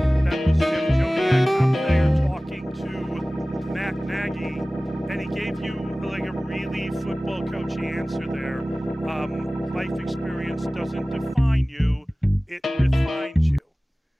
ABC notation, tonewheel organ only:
X:1
M:4/4
L:1/8
Q:1/4=106
K:Cmix
V:1 name="Tonewheel organ"
^d8 | ^D8- | ^D8 | E8- |
E8 | z8 |]
V:2 name="Tonewheel organ" clef=bass
[E,G,B,]8 | [C,,E,G,B,]8- | [C,,E,G,B,]8- | [C,,E,G,B,]8- |
[C,,E,G,B,]8 | z8 |]